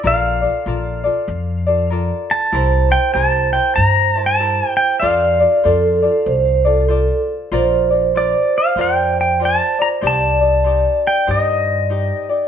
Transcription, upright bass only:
X:1
M:4/4
L:1/8
Q:"Swing" 1/4=96
K:F
V:1 name="Upright bass" clef=bass
B,,,2 B,,,2 F,,4 | C,,2 C,,2 G,,4 | F,,2 F,,2 C,,4 | [K:Bb] B,,,4 F,,4 |
C,,4 G,,4 |]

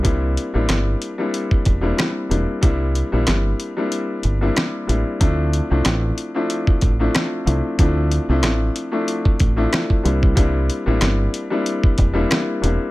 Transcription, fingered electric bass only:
X:1
M:4/4
L:1/16
Q:"Swing 16ths" 1/4=93
K:Dm
V:1 name="Fingered electric bass" clef=bass
C,,3 A,,, G,,,2 z4 E,,,2 z2 E,,, z | C,,3 B,,, G,,,2 z4 G,,,2 z2 A,,, z | D,,3 C,, A,,,2 z4 A,,,2 z2 C,, z | D,,3 C,, A,,,2 z4 A,,,2 z2 C,,2- |
C,,3 A,,, G,,,2 z4 E,,,2 z2 E,,, z |]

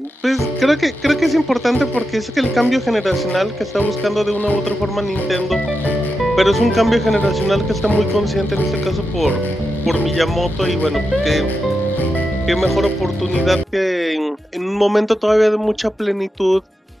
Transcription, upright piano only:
X:1
M:4/4
L:1/8
Q:1/4=176
K:Dmix
V:1 name="Upright piano"
z2 [DFA] z3 [DFA] z | z2 [DFA] z3 [DFc] z | z2 [DFc] z3 [DFA] z | z2 [DFA] z3 [DFc] z |
z2 [DFA] z3 [DFA] z | z2 [DFc] z3 [DFA] z | z2 [DFA] z3 [DFB] z | z2 [DFA] z3 [DFA] z |
z2 [CEG] z3 [CEG] z | z2 [CEG] z3 [CEG] z |]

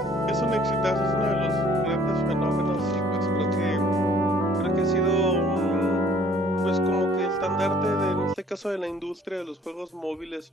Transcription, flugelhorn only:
X:1
M:3/4
L:1/16
Q:1/4=64
K:Glyd
V:1 name="Flugelhorn"
A4 G3 F E2 D2 | B,4 D3 E F3 G | E3 z F3 G A3 B |]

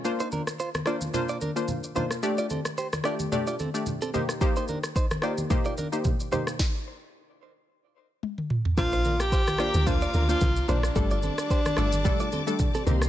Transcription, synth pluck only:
X:1
M:4/4
L:1/16
Q:"Swing 16ths" 1/4=110
K:Bb
V:1 name="Synth pluck"
[B,DFc]6 [B,DFc]2 [B,DFc] z2 [B,DFc] z2 [B,DFc] z | [A,DGd]6 [A,DGd]2 [A,DGd] z2 [A,DGd] z2 [B,EGc] z | [B,EGc]6 [B,EGc]2 [B,EGc] z2 [B,EGc] z2 [B,EGc] z | z16 |
[B,DFc]6 [B,DFc]2 [B,DFc] z2 [B,DFc] z2 [B,DFc] z | [G,A,DA]6 [G,A,DA]2 [G,A,DA] z2 [G,A,DA] z2 [E,B,CG] z |]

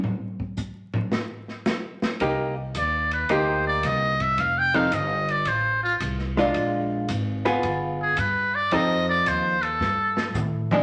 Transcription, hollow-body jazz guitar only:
X:1
M:4/4
L:1/8
Q:"Swing" 1/4=110
K:Fdor
V:1 name="Hollow-body jazz guitar"
z8 | [B,EG] z3 [B,EG]3 z | z [F,CE=A] z4 z [_A,DF]- | [A,DF]2 z [_CFA]3 z2 |
[F,CE=A]3 z4 [F,_A,D] |]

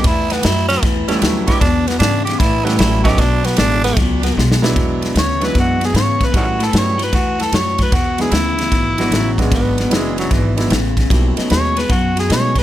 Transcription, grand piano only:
X:1
M:4/4
L:1/8
Q:"Swing" 1/4=151
K:Emix
V:1 name="Grand piano"
z4 z [=G,A,B,CE]2 [F,^G,B,DE] | z4 z [=G,A,B,CE]2 [F,A,B,C^D] | z6 z [F,G,B,DE]- | [F,G,B,DE]2 z [F,G,B,DE]3 z2 |
[=G,A,B,CE] z [G,A,B,CE] z4 z | z [F,G,B,DE] z3 [F,G,B,DF] z [F,G,B,DF]- | [F,G,B,DF]2 [F,G,B,DE]3 [F,G,B,DE] z2 | [=G,^A,=CDE] [F,=A,B,^C^D]2 z3 [F,A,B,CD] z |]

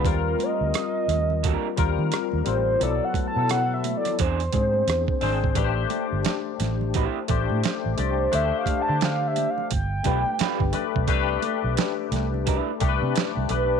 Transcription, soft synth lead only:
X:1
M:4/4
L:1/8
Q:"Swing 16ths" 1/4=87
K:C
V:1 name="Soft synth lead"
_B _e4- e z c | (3d ^f a (3f e d c4- | c z6 c | (3e f a (3f e f g4- |
g z6 B |]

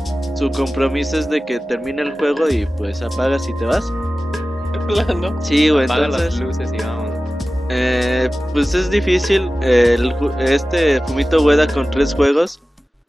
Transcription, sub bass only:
X:1
M:4/4
L:1/16
Q:"Swing 16ths" 1/4=98
K:Ebmix
V:1 name="Sub bass" clef=bass
D,,8 z8 | E,,8 B,,,2 E,,4 E,,2 | E,,8 E,,2 E,,6 | D,,8 A,,,2 D,,4 D,,2 |
D,,8 D,,2 D,,2 D,,2 A,,, D,, |]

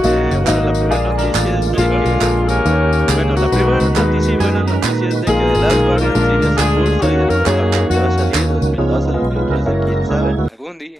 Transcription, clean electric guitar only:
X:1
M:4/4
L:1/8
Q:"Swing" 1/4=137
K:Ebm
V:1 name="Clean electric guitar"
z4 A [=DB] [F=d]2- | [F=d] z6 z | z4 [CA] [DB] [Ec]2 | z8 |
z8 | z8 |]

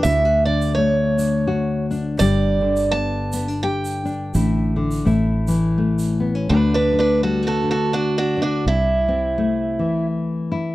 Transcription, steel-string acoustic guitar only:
X:1
M:3/4
L:1/8
Q:"Swing" 1/4=84
K:D
V:1 name="Steel-string acoustic guitar"
e d c3 z | d2 a2 g2- | g4- g z | (3[DB] [DB] [DB] (3[FA] [FA] [FA] (3[DF] [DF] [DF] |
E4 z2 |]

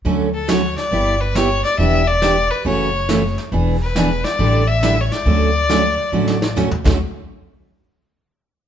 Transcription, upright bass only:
X:1
M:4/4
L:1/8
Q:"Swing" 1/4=138
K:D
V:1 name="Upright bass" clef=bass
D,,4 G,,,4 | E,,,4 F,,,4 | E,,,4 A,,,4 | D,,4 A,,,3 D,, |
z8 |]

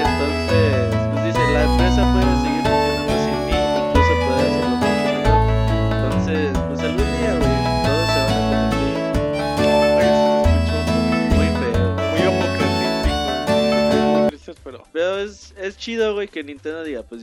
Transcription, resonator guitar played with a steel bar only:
X:1
M:3/4
L:1/8
Q:"Swing" 1/4=138
K:Emix
V:1 name="Resonator guitar played with a steel bar"
G2 c3 z | B6 | A6 | B4 G2 |
A2 E3 z | z6 | z6 | z6 |
z6 | z6 | z6 |]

